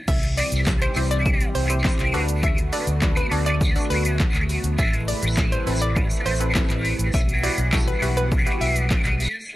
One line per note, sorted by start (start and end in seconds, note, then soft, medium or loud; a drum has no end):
0.08 0.41 C2 loud
0.08 2.12 E3 medium
0.08 2.12 G3 medium
0.08 2.12 C4 medium
0.08 2.12 G4 loud
0.08 0.30 E5 loud
0.08 kick loud
0.08 crash loud
0.08 shaker medium
0.23 closed hi-hat medium
0.23 shaker medium
0.37 0.59 D5 medium
0.37 open hi-hat medium
0.37 shaker medium
0.52 0.85 C2 medium
0.52 closed hi-hat medium
0.52 shaker medium
0.67 kick loud
0.67 snare loud
0.67 clap loud
0.67 shaker medium
0.82 0.93 C5 medium
0.82 closed hi-hat medium
0.82 shaker medium
0.96 1.40 C2 medium
0.96 1.41 C4 medium
0.96 1.41 E4 medium
0.96 1.42 G4 medium
0.96 1.42 C5 medium
0.96 open hi-hat medium
0.96 shaker medium
1.11 1.33 D5 medium
1.11 closed hi-hat medium
1.11 shaker medium
1.26 kick loud
1.26 shaker medium
1.40 closed hi-hat medium
1.40 shaker medium
1.55 1.88 C2 medium
1.55 1.66 C5 medium
1.55 open hi-hat medium
1.55 shaker medium
1.69 1.79 C4 medium
1.69 1.79 E4 medium
1.69 1.79 G4 medium
1.69 1.79 C5 medium
1.69 closed hi-hat medium
1.69 shaker medium
1.84 2.14 C4 medium
1.84 2.14 E4 medium
1.84 2.14 G4 medium
1.84 2.14 C5 loud
1.84 kick loud
1.84 snare loud
1.84 clap loud
1.84 shaker medium
1.99 2.10 C2 loud
1.99 clap medium
1.99 closed hi-hat medium
1.99 shaker medium
2.14 2.69 D2 loud
2.14 4.76 D3 medium
2.14 4.76 A3 medium
2.14 4.76 B3 medium
2.14 2.61 D4 loud
2.14 4.76 F#4 loud
2.14 2.61 F#4 medium
2.14 2.61 A4 medium
2.14 2.61 B4 loud
2.14 open hi-hat medium
2.14 shaker medium
2.29 closed hi-hat medium
2.29 shaker medium
2.43 2.65 E5 loud
2.43 kick loud
2.43 shaker medium
2.58 closed hi-hat medium
2.58 shaker medium
2.72 2.91 D4 medium
2.72 2.91 F#4 medium
2.72 2.91 A4 medium
2.72 2.91 B4 medium
2.72 2.95 D5 medium
2.72 open hi-hat medium
2.72 shaker medium
2.87 3.20 D2 medium
2.87 closed hi-hat medium
2.87 shaker medium
3.02 3.20 D4 medium
3.02 3.20 F#4 medium
3.02 3.20 A4 medium
3.02 3.20 B4 loud
3.02 kick loud
3.02 snare loud
3.02 clap loud
3.02 shaker medium
3.17 3.28 B4 medium
3.17 closed hi-hat medium
3.17 shaker medium
3.31 3.75 D2 loud
3.31 3.59 D4 medium
3.31 3.59 F#4 medium
3.31 3.59 A4 medium
3.31 3.59 D5 medium
3.31 open hi-hat medium
3.31 shaker medium
3.46 3.68 D5 medium
3.46 closed hi-hat medium
3.46 shaker medium
3.61 kick loud
3.61 shaker medium
3.75 4.48 D4 medium
3.75 4.48 F#4 medium
3.75 4.48 A4 medium
3.75 4.48 D5 medium
3.75 closed hi-hat medium
3.75 shaker medium
3.90 4.23 D2 medium
3.90 4.01 B4 medium
3.90 open hi-hat medium
3.90 shaker medium
4.05 closed hi-hat medium
4.05 shaker medium
4.20 kick loud
4.20 snare medium
4.20 clap loud
4.20 shaker medium
4.34 4.56 D2 loud
4.34 clap medium
4.34 closed hi-hat medium
4.34 shaker medium
4.49 open hi-hat medium
4.49 shaker medium
4.64 4.75 D2 loud
4.64 closed hi-hat medium
4.64 shaker medium
4.78 5.12 A1 loud
4.78 7.11 C3 medium
4.78 7.11 A3 medium
4.78 7.11 E4 loud
4.78 7.11 B4 medium
4.78 5.00 E5 loud
4.78 kick loud
4.78 shaker medium
4.93 closed hi-hat medium
4.93 shaker medium
5.08 5.30 D5 medium
5.08 open hi-hat medium
5.08 shaker medium
5.23 5.56 A1 medium
5.23 closed hi-hat medium
5.23 shaker medium
5.37 kick loud
5.37 snare loud
5.37 clap loud
5.37 shaker medium
5.52 5.63 C5 medium
5.52 closed hi-hat medium
5.52 shaker medium
5.67 6.11 A1 medium
5.67 6.12 C4 medium
5.67 6.12 E4 medium
5.67 6.12 A4 medium
5.67 6.12 B4 medium
5.67 open hi-hat medium
5.67 shaker medium
5.82 6.03 D5 medium
5.82 closed hi-hat medium
5.82 shaker medium
5.96 kick loud
5.96 shaker medium
6.11 closed hi-hat medium
6.11 shaker medium
6.26 6.59 A1 medium
6.26 6.37 C5 medium
6.26 open hi-hat medium
6.26 shaker soft
6.40 6.49 C4 medium
6.40 6.49 E4 medium
6.40 6.49 A4 medium
6.40 6.50 B4 medium
6.40 closed hi-hat medium
6.40 shaker medium
6.55 7.09 C4 medium
6.55 7.09 E4 medium
6.55 7.10 A4 medium
6.55 7.10 B4 loud
6.55 kick loud
6.55 snare medium
6.55 clap loud
6.55 shaker medium
6.70 6.92 A1 loud
6.70 clap medium
6.70 closed hi-hat medium
6.70 shaker medium
6.85 open hi-hat medium
6.85 shaker medium
6.99 7.10 A1 loud
6.99 closed hi-hat medium
6.99 shaker medium
7.14 7.47 B1 loud
7.14 9.29 E3 medium
7.14 9.29 G3 medium
7.14 9.29 B3 medium
7.14 7.36 E5 loud
7.14 9.29 F#5 loud
7.14 kick loud
7.14 shaker medium
7.29 closed hi-hat medium
7.29 shaker medium
7.43 7.61 E4 medium
7.43 7.61 F#4 medium
7.43 7.61 G4 medium
7.43 7.62 B4 medium
7.43 7.65 D5 medium
7.43 open hi-hat medium
7.43 shaker medium
7.58 7.91 B1 medium
7.58 closed hi-hat medium
7.58 shaker medium
7.73 7.91 E4 medium
7.73 7.91 F#4 medium
7.73 7.91 G4 medium
7.73 7.91 A4 loud
7.73 kick loud
7.73 snare loud
7.73 clap loud
7.73 shaker medium
7.88 7.98 B4 medium
7.88 closed hi-hat medium
7.88 shaker medium
8.02 8.46 B1 loud
8.02 8.29 E4 medium
8.02 8.29 F#4 medium
8.02 8.29 G4 medium
8.02 8.29 B4 loud
8.02 open hi-hat medium
8.02 shaker medium
8.17 8.39 B4 medium
8.17 closed hi-hat medium
8.17 shaker medium
8.32 kick loud
8.32 shaker medium
8.46 9.19 E4 medium
8.46 9.19 F#4 medium
8.46 9.19 G4 medium
8.46 9.19 B4 medium
8.46 closed hi-hat medium
8.46 shaker medium
8.61 8.94 B1 medium
8.61 8.72 E5 medium
8.61 open hi-hat medium
8.61 shaker medium
8.76 closed hi-hat medium
8.76 shaker medium
8.90 kick loud
8.90 snare loud
8.90 clap loud
8.90 shaker medium
9.05 9.27 B1 loud
9.05 clap medium
9.05 closed hi-hat medium
9.05 shaker medium
9.20 open hi-hat medium
9.20 shaker medium